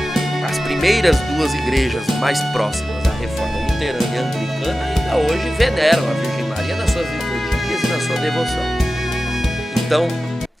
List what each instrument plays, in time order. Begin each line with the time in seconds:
Already playing: upright piano D2 D3 F#3 A3 D4 A4 C#5 D5 E5, steel-string acoustic guitar D3 A3 D4 F#4, five-string banjo A3 F#4, cello F#4, fiddle G#5
0.00 five-string banjo A4
0.14 steel-string acoustic guitar D3 A3 D4 F#4, fingered electric bass D3, upright piano F#3 A3 D4 A4 B4, five-string banjo A3, fiddle F#5, snare, ride
0.32 steel-string acoustic guitar A3 D4 F#4, five-string banjo D4
0.41 fiddle F#5
0.47 upright piano F#3 A3 D4 A4 D5, five-string banjo A3, fiddle E5, ride
0.64 steel-string acoustic guitar A3 D4 F#4, five-string banjo F#4
0.78 fingered electric bass D2, steel-string acoustic guitar D3 A3 D4 F#4, upright piano F#3 A3 D4 A4 D5, fiddle F#5, ride
0.96 five-string banjo A4
1.10 upright piano D2 D3 F#3 A3 D4 A4 D5, fingered electric bass D2, steel-string acoustic guitar D3 A3 D4 F#4, five-string banjo A3, kick, ride
1.28 steel-string acoustic guitar A3 D4 F#4, five-string banjo D4
1.42 upright piano F#3 A3 D4 A4 D5, five-string banjo A3, fiddle A5, ride
1.61 steel-string acoustic guitar A3 D4 F#4, five-string banjo F#4
1.74 fingered electric bass D2, steel-string acoustic guitar D3 A3 D4 F#4, upright piano F#3 A3 D4 A4 D5, five-string banjo A3, fiddle G#5, kick, ride
1.93 five-string banjo A4
2.07 steel-string acoustic guitar D3 A3 D4 F#4, fingered electric bass D3, upright piano F#3 A3 D4 A4 D5, five-string banjo A3, fiddle F#5, snare, ride
2.24 steel-string acoustic guitar A3 D4 F#4, five-string banjo D4
2.39 upright piano F#3 A3 D4 A4 D5, five-string banjo A3, ride
2.56 steel-string acoustic guitar A3 D4 F#4, five-string banjo F#4
2.71 fingered electric bass D2, steel-string acoustic guitar D3 A3 D4 F#4, upright piano F#3 A3 D4 A4 D5, fiddle E5, ride
2.88 five-string banjo A4
3.04 fingered electric bass C#2, upright piano C#2 C#3 A3 C#4 E4 C#5 E5, steel-string acoustic guitar C#3 E3 A3 C#4 E4, five-string banjo A3, cello E4, fiddle C#5, kick, ride
3.11 fiddle D5
3.20 steel-string acoustic guitar A3 C#4 E4, five-string banjo C#4, fiddle C#5
3.37 upright piano A3 C#4 E4 C#5 E5, five-string banjo A3, fiddle A5, ride
3.52 steel-string acoustic guitar A3 C#4 E4, five-string banjo E4
3.69 fingered electric bass C#2, steel-string acoustic guitar E3 A3 C#4 E4, upright piano A3 C#4 E4 C#5 E5, five-string banjo A3, fiddle G#5, kick, ride
3.85 five-string banjo A4
4.00 fingered electric bass C#3, steel-string acoustic guitar C#3 E3 A3 C#4 E4, upright piano A3 C#4 E4 C#5 E5, five-string banjo A3, fiddle F#5, snare, ride
4.16 steel-string acoustic guitar A3 C#4 E4, five-string banjo C#4
4.32 five-string banjo A3, upright piano A3 C#4 E4 C#5 E5, fiddle E5, ride
4.49 steel-string acoustic guitar A3 C#4 E4, five-string banjo E4
4.64 fingered electric bass C#2, steel-string acoustic guitar E3 A3 C#4 E4, upright piano A3 C#4 E4 C#5 E5, fiddle F#5, ride
4.80 five-string banjo A4
4.95 fingered electric bass C#2, upright piano C#2 C#3 A3 C#4 E4 C#5 E5, steel-string acoustic guitar C#3 E3 A3 C#4 E4, five-string banjo A3, kick, ride
5.11 steel-string acoustic guitar A3 C#4 E4, five-string banjo C#4
5.28 five-string banjo A3, upright piano A3 C#4 E4 C#5 E5, fiddle E5, ride
5.43 steel-string acoustic guitar A3 C#4 E4, five-string banjo E4
5.59 fingered electric bass C#2, steel-string acoustic guitar E3 A3 C#4 E4, five-string banjo A3, upright piano A3 C#4 E4 C#5 F#5, fiddle C#5, kick, ride
5.74 five-string banjo A4
5.90 steel-string acoustic guitar C#3 E3 A3 C#4 E4, fingered electric bass C#3, five-string banjo A3, upright piano A3 C#4 E4 C#5 E5, fiddle C#5, snare, ride
6.06 steel-string acoustic guitar A3 C#4 E4, five-string banjo C#4
6.23 five-string banjo A3, upright piano A3 C#4 E4 E5, ride
6.39 steel-string acoustic guitar A3 C#4 E4, five-string banjo E4
6.56 fingered electric bass F#2, steel-string acoustic guitar E3 A3 C#4 E4, upright piano A3 C#4 E4 C#5 E5, fiddle E5, ride
6.70 five-string banjo A4
6.86 fingered electric bass B1, upright piano B1 B2 G#3 B3 E4 B4 E5, steel-string acoustic guitar B2 E3 G#3 B3 E4, five-string banjo G#3, cello G#4, kick, ride
7.03 steel-string acoustic guitar G#3 B3 E4, five-string banjo B3
7.19 five-string banjo G#3, upright piano G#3 B3 E4 B4 E5, fiddle B4, ride
7.34 steel-string acoustic guitar G#3 B3 E4, five-string banjo E4
7.51 fingered electric bass B1, steel-string acoustic guitar E3 G#3 B3 E4, five-string banjo G#3, upright piano G#3 B3 E4 B4 D5, fiddle G#5, kick, ride
7.67 five-string banjo G#4
7.83 steel-string acoustic guitar B2 E3 G#3 B3 E4, fingered electric bass B2, five-string banjo G#3, upright piano G#3 B3 E4 B4 D5, snare, ride
7.98 steel-string acoustic guitar G#3 B3 E4, five-string banjo B3
8.15 upright piano G#3 B3 E4 B4 E5, five-string banjo G#3, fiddle F#5, ride
8.31 steel-string acoustic guitar G#3 B3 E4, five-string banjo E4
8.46 fingered electric bass B1, steel-string acoustic guitar E3 G#3 B3 E4, upright piano G#3 B3 E4 B4 E5, cello F#4, ride
8.64 five-string banjo G#4
8.79 fingered electric bass B1, upright piano B1 B2 G#3 B3 E4 B4 E5, steel-string acoustic guitar B2 E3 G#3 B3 E4, five-string banjo G#3, fiddle G#5, kick, ride
8.95 five-string banjo B3, steel-string acoustic guitar B3 E4
9.00 steel-string acoustic guitar G#3
9.11 five-string banjo G#3, upright piano G#3 B3 E4 B4 E5, ride
9.27 steel-string acoustic guitar G#3 B3 E4, five-string banjo E4
9.43 fingered electric bass B1, steel-string acoustic guitar E3 G#3 B3 E4, five-string banjo G#3, upright piano G#3 B3 E4 B4 E5, cello E4, kick, ride
9.58 five-string banjo G#4
9.75 fingered electric bass B2, steel-string acoustic guitar B2 E3 G#3 B3 E4, five-string banjo G#3, upright piano G#3 B3 E4 B4 E5, snare, ride
9.91 five-string banjo B3, steel-string acoustic guitar B3 E4
9.96 steel-string acoustic guitar G#3
10.08 five-string banjo G#3, upright piano G#3 B3 E4 B4 E5, ride
10.23 steel-string acoustic guitar B3 E4, five-string banjo E4
10.28 steel-string acoustic guitar G#3
10.39 fingered electric bass G#1, steel-string acoustic guitar E3 G#3 B3, upright piano G#3 B3 E4 B4 E5, cello E4, ride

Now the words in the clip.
as primeiras duas igrejas mais próximas à reforma, luterana e anglicana, ainda hoje veneram a Virgem Maria nas suas liturgias e na sua devoção. Então,